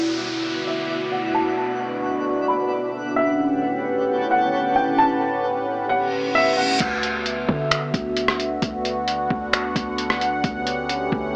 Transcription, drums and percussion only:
6.80 kick loud
6.80 closed hi-hat medium
6.80 crash loud
7.03 closed hi-hat medium
7.26 closed hi-hat medium
7.49 kick medium
7.71 finger snap loud
7.71 closed hi-hat medium
7.94 kick loud
7.94 closed hi-hat medium
8.17 closed hi-hat medium
8.28 cross-stick medium
8.40 closed hi-hat medium
8.62 kick loud
8.62 closed hi-hat medium
8.85 closed hi-hat medium
9.08 closed hi-hat medium
9.30 kick medium
9.53 finger snap loud
9.53 closed hi-hat medium
9.76 kick loud
9.76 closed hi-hat medium
9.98 closed hi-hat medium
10.10 cross-stick medium
10.21 closed hi-hat medium
10.44 kick loud
10.44 closed hi-hat medium
10.67 closed hi-hat medium
10.89 closed hi-hat medium
11.12 kick medium

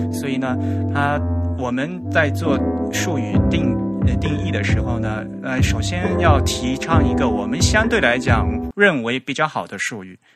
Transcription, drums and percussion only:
3.35 kick loud
3.35 closed hi-hat medium
3.57 closed hi-hat soft
3.79 closed hi-hat medium
4.02 kick medium
4.02 closed hi-hat soft
4.24 cross-stick medium
4.24 closed hi-hat medium
4.47 closed hi-hat medium
4.69 kick medium
4.69 closed hi-hat soft
4.91 closed hi-hat soft
5.13 closed hi-hat medium
5.36 closed hi-hat soft
5.59 kick medium
5.59 closed hi-hat medium
6.03 cross-stick loud
6.03 closed hi-hat medium
6.26 kick medium
6.26 closed hi-hat soft
6.48 closed hi-hat medium
6.93 kick loud
6.93 closed hi-hat medium
7.15 closed hi-hat soft
7.37 closed hi-hat medium
7.60 kick medium
7.60 closed hi-hat soft
7.83 cross-stick medium
7.83 closed hi-hat medium
8.05 closed hi-hat medium
8.27 kick medium
8.27 closed hi-hat soft
8.49 closed hi-hat soft

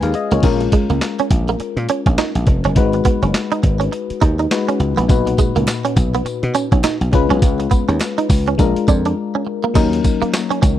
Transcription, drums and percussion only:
0.03 closed hi-hat medium
0.14 closed hi-hat medium
0.31 closed hi-hat medium
0.43 kick loud
0.43 closed hi-hat medium
0.43 crash loud
0.61 closed hi-hat medium
0.72 kick medium
0.72 closed hi-hat medium
0.90 closed hi-hat soft
1.01 snare loud
1.01 clap medium
1.01 closed hi-hat medium
1.19 closed hi-hat medium
1.31 kick medium
1.31 closed hi-hat medium
1.48 closed hi-hat soft
1.60 closed hi-hat medium
1.77 closed hi-hat soft
1.89 closed hi-hat medium
2.06 kick medium
2.06 closed hi-hat medium
2.18 snare loud
2.18 clap medium
2.18 closed hi-hat medium
2.35 closed hi-hat medium
2.47 kick loud
2.47 closed hi-hat medium
2.64 closed hi-hat medium
2.76 kick loud
2.76 closed hi-hat medium
2.93 closed hi-hat medium
3.05 kick medium
3.05 closed hi-hat medium
3.23 closed hi-hat medium
3.34 snare loud
3.34 clap medium
3.34 closed hi-hat medium
3.52 closed hi-hat medium
3.63 kick medium
3.63 closed hi-hat medium
3.81 closed hi-hat soft
3.93 closed hi-hat medium
4.10 closed hi-hat medium
4.22 kick loud
4.22 closed hi-hat medium
4.39 closed hi-hat medium
4.51 snare loud
4.51 clap medium
4.51 closed hi-hat medium
4.69 closed hi-hat medium
4.80 closed hi-hat medium
4.98 closed hi-hat medium
5.09 kick loud
5.09 closed hi-hat medium
5.09 tambourine medium
5.27 closed hi-hat medium
5.38 kick medium
5.38 closed hi-hat medium
5.38 tambourine medium
5.56 closed hi-hat soft
5.67 snare loud
5.67 clap medium
5.67 closed hi-hat medium
5.67 tambourine loud
5.85 closed hi-hat medium
5.96 kick medium
5.96 closed hi-hat medium
5.96 tambourine medium
6.14 closed hi-hat soft
6.26 closed hi-hat medium
6.26 tambourine medium
6.43 closed hi-hat medium
6.54 closed hi-hat medium
6.54 tambourine medium
6.72 kick loud
6.72 closed hi-hat medium
6.84 snare loud
6.84 clap medium
6.84 closed hi-hat medium
6.84 tambourine medium
7.01 closed hi-hat medium
7.13 kick loud
7.13 closed hi-hat medium
7.31 closed hi-hat medium
7.42 kick loud
7.42 closed hi-hat medium
7.42 tambourine medium
7.60 closed hi-hat medium
7.71 kick medium
7.71 closed hi-hat medium
7.71 tambourine medium
7.89 closed hi-hat soft
8.00 snare loud
8.00 clap medium
8.00 closed hi-hat medium
8.00 tambourine medium
8.02 clap medium
8.18 closed hi-hat medium
8.30 kick loud
8.30 open hi-hat medium
8.30 tambourine medium
8.47 closed hi-hat soft
8.59 kick loud
8.59 closed hi-hat medium
8.59 tambourine medium
8.76 closed hi-hat medium
8.88 kick loud
8.88 closed hi-hat medium
8.88 tambourine medium
9.05 closed hi-hat medium
9.75 kick loud
9.75 closed hi-hat medium
9.75 crash loud
9.75 tambourine medium
9.93 closed hi-hat medium
10.04 kick medium
10.04 closed hi-hat medium
10.04 tambourine medium
10.22 closed hi-hat soft
10.34 snare loud
10.34 clap medium
10.34 closed hi-hat medium
10.34 tambourine medium
10.51 closed hi-hat medium
10.63 kick loud
10.63 closed hi-hat medium
10.63 tambourine medium

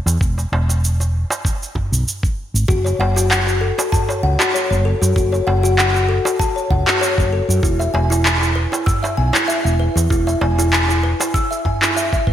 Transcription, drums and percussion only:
0.06 darbuka ka soft
0.06 cabasa medium
0.21 kick loud
0.21 cabasa medium
0.38 darbuka ka soft
0.38 cabasa soft
0.53 darbuka tek medium
0.69 darbuka ka soft
0.69 cabasa medium
0.84 cabasa medium
1.00 darbuka ka soft
1.00 cabasa soft
1.30 darbuka ka soft
1.30 darbuka tek medium
1.30 cabasa medium
1.45 kick medium
1.45 cabasa soft
1.63 cabasa soft
1.75 kick medium
1.75 darbuka dum medium
1.93 cabasa medium
2.08 cabasa medium
2.23 kick loud
2.23 cabasa soft
2.55 cabasa medium
2.69 kick loud
2.69 cabasa soft
2.86 darbuka ka soft
2.86 cabasa soft
3.01 darbuka tek medium
3.16 darbuka ka soft
3.16 darbuka tek soft
3.16 cabasa medium
3.31 clap medium
3.31 cabasa soft
3.47 darbuka ka soft
3.47 cabasa soft
3.79 darbuka ka soft
3.79 darbuka tek medium
3.79 cabasa medium
3.92 kick medium
3.92 darbuka dum medium
3.92 cabasa soft
4.09 darbuka tek medium
4.09 cabasa soft
4.39 clap medium
4.39 darbuka tek medium
4.39 cabasa medium
4.55 cabasa medium
4.72 cabasa soft
5.02 darbuka ka soft
5.02 cabasa medium
5.16 kick loud
5.16 cabasa soft
5.33 darbuka ka soft
5.33 cabasa soft
5.47 darbuka tek medium
5.64 darbuka ka soft
5.64 cabasa medium
5.79 clap medium
5.79 cabasa soft
5.95 darbuka ka soft
5.95 cabasa soft
6.25 darbuka ka soft
6.25 darbuka tek medium
6.25 cabasa medium
6.40 kick medium
6.40 cabasa medium
6.58 cabasa soft
6.71 kick medium
6.71 darbuka dum medium
6.88 clap medium
6.88 cabasa medium
7.03 cabasa medium
7.18 kick medium
7.18 cabasa soft
7.50 cabasa medium
7.63 kick loud
7.63 cabasa soft
7.80 darbuka ka soft
7.80 cabasa soft
7.95 darbuka tek medium
8.12 darbuka ka soft
8.12 darbuka tek soft
8.12 cabasa medium
8.26 clap medium
8.26 cabasa soft
8.41 darbuka ka soft
8.41 cabasa soft
8.72 darbuka ka soft
8.72 darbuka tek medium
8.72 cabasa medium
8.87 kick medium
8.87 darbuka dum medium
8.87 cabasa soft
9.04 darbuka tek medium
9.04 cabasa soft
9.33 clap medium
9.33 darbuka tek medium
9.33 cabasa medium
9.50 cabasa soft
9.67 cabasa soft
9.97 darbuka ka soft
9.97 cabasa medium
10.10 kick loud
10.10 cabasa soft
10.27 darbuka ka medium
10.27 cabasa soft
10.41 darbuka tek medium
10.58 darbuka ka soft
10.58 darbuka tek soft
10.58 cabasa medium
10.73 clap medium
10.73 cabasa medium
10.89 darbuka ka soft
10.89 cabasa soft
11.21 darbuka ka soft
11.21 darbuka tek medium
11.21 cabasa medium
11.34 kick medium
11.34 cabasa soft
11.52 cabasa soft
11.65 kick medium
11.65 darbuka dum medium
11.82 clap medium
11.82 cabasa medium
11.97 cabasa soft
12.13 kick medium
12.13 cabasa soft
12.27 kick medium

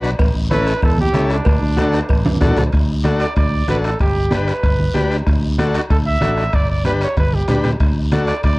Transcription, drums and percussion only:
0.03 bombo rim medium
0.03 short guiro medium
0.19 bombo low medium
0.19 bombo rim medium
0.19 cowbell loud
0.19 long guiro medium
0.51 bombo rim medium
0.51 high conga medium
0.51 short guiro medium
0.67 bombo rim medium
0.67 short guiro medium
0.82 bombo low medium
0.82 bombo rim medium
0.82 cowbell medium
0.82 long guiro medium
0.98 high conga medium
1.14 bombo rim medium
1.14 high conga medium
1.14 short guiro medium
1.30 bombo rim medium
1.30 short guiro medium
1.45 bombo low medium
1.45 bombo rim medium
1.45 cowbell loud
1.45 long guiro medium
1.77 bombo rim medium
1.77 high conga medium
1.77 short guiro medium
1.93 bombo rim medium
1.93 high timbale medium
1.93 short guiro medium
2.09 bombo low medium
2.09 bombo rim medium
2.09 cowbell medium
2.09 long guiro medium
2.25 high conga loud
2.25 high timbale medium
2.36 high conga medium
2.41 bombo low medium
2.41 bombo rim medium
2.41 low timbale medium
2.41 short guiro medium
2.46 low conga medium
2.57 bombo rim medium
2.57 low conga medium
2.57 low timbale medium
2.57 short guiro medium
2.72 bombo low medium
2.72 bombo rim medium
2.72 high timbale medium
2.72 long guiro medium
3.04 bombo rim medium
3.04 high conga medium
3.04 high timbale medium
3.04 short guiro medium
3.20 bombo rim medium
3.20 high timbale medium
3.20 short guiro medium
3.36 bombo low medium
3.36 bombo rim medium
3.36 high timbale medium
3.36 long guiro medium
3.68 bombo rim medium
3.68 high conga medium
3.68 high timbale medium
3.68 low timbale medium
3.68 short guiro medium
3.84 bombo rim medium
3.84 high timbale medium
3.84 short guiro medium
4.00 bombo low medium
4.00 bombo rim medium
4.00 high timbale medium
4.00 long guiro medium
4.31 bombo rim medium
4.31 high conga medium
4.31 high timbale medium
4.31 short guiro medium
4.48 bombo rim medium
4.48 high timbale medium
4.48 short guiro medium
4.63 bombo low medium
4.63 bombo rim medium
4.63 high timbale medium
4.63 long guiro medium
4.79 high conga medium
4.95 bombo rim medium
4.95 high conga medium
4.95 high timbale medium
4.95 low timbale medium
4.95 short guiro medium
5.11 bombo rim medium
5.11 high timbale medium
5.11 short guiro medium
5.27 bombo low medium
5.27 bombo rim medium
5.27 high timbale medium
5.27 long guiro medium
5.58 bombo rim medium
5.58 high conga medium
5.58 high timbale medium
5.58 short guiro medium
5.74 bombo rim medium
5.74 high timbale medium
5.74 short guiro medium
5.90 bombo low medium
5.90 bombo rim medium
5.90 high timbale medium
5.90 long guiro medium
6.21 bombo rim medium
6.21 high conga medium
6.21 high timbale medium
6.21 short guiro medium
6.37 bombo rim medium
6.37 high timbale medium
6.37 short guiro medium
6.53 bombo low medium
6.53 bombo rim medium
6.53 high timbale medium
6.53 long guiro medium
6.85 bombo rim medium
6.85 high conga medium
6.85 high timbale medium
6.85 short guiro medium
7.01 bombo rim medium
7.01 high timbale medium
7.01 short guiro medium
7.17 bombo low medium
7.17 bombo rim medium
7.17 high conga medium
7.17 high timbale medium
7.17 long guiro medium
7.33 high conga medium
7.48 bombo rim medium
7.48 low conga medium
7.48 high timbale medium
7.48 low timbale medium
7.48 short guiro medium
7.64 bombo rim medium
7.64 low conga medium
7.64 high timbale medium
7.64 short guiro medium
7.80 bombo low medium
7.80 bombo rim medium
7.80 high timbale medium
7.80 long guiro medium
8.12 bombo rim medium
8.12 high conga medium
8.12 high timbale medium
8.12 short guiro medium
8.27 bombo rim medium
8.27 high timbale medium
8.27 short guiro medium
8.43 bombo low medium
8.43 bombo rim medium
8.43 high timbale medium
8.43 long guiro medium

